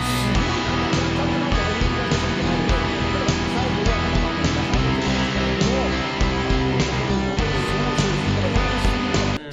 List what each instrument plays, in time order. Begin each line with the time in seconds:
Already playing: picked electric bass B1, overdriven electric guitar B2 F#3 B3
0.06 ride, tambourine
0.35 picked electric bass E1, overdriven electric guitar E3 G3 B3 E4, kick, crash, tambourine
0.67 picked electric bass E1
0.93 picked electric bass E1, snare, open hi-hat, tambourine
1.51 picked electric bass E1, overdriven electric guitar E3 G3 B3 E4, kick, open hi-hat, tambourine
1.81 picked electric bass E1, kick, tambourine
2.12 picked electric bass E1, snare, open hi-hat, tambourine
2.41 picked electric bass E1, tambourine
2.68 picked electric bass E1, overdriven electric guitar E3 G3 B3 E4, kick, open hi-hat, tambourine
3.00 picked electric bass E1
3.28 picked electric bass E1, snare, open hi-hat, tambourine
3.57 picked electric bass E1, tambourine
3.85 picked electric bass E1, overdriven electric guitar E3 G3 B3 E4, kick, open hi-hat, tambourine
4.15 kick, tambourine
4.44 picked electric bass E1, snare, open hi-hat, tambourine
4.74 picked electric bass C2, overdriven electric guitar C3 G3 C4, kick, tambourine
4.78 overdriven electric guitar E4
5.01 crash, tambourine
5.06 picked electric bass C2
5.35 picked electric bass C2
5.61 picked electric bass C2, snare, open hi-hat, tambourine
5.91 overdriven electric guitar C3 G3 C4 E4, tambourine
6.20 picked electric bass C2, kick, open hi-hat, tambourine
6.50 picked electric bass C2, kick, tambourine
6.80 picked electric bass C2, snare, open hi-hat, tambourine
7.09 picked electric bass C2, tambourine
7.37 picked electric bass G1, overdriven electric guitar G2 D3 G3 B3 D4, kick, open hi-hat, tambourine
7.68 picked electric bass G1, tambourine
7.97 picked electric bass G1, snare, open hi-hat, tambourine
8.27 picked electric bass G1, tambourine
8.54 picked electric bass G1, overdriven electric guitar G2 D3 G3 B3 D4, kick, open hi-hat
8.58 tambourine
8.85 kick, tambourine
9.14 picked electric bass G1, snare, open hi-hat, tambourine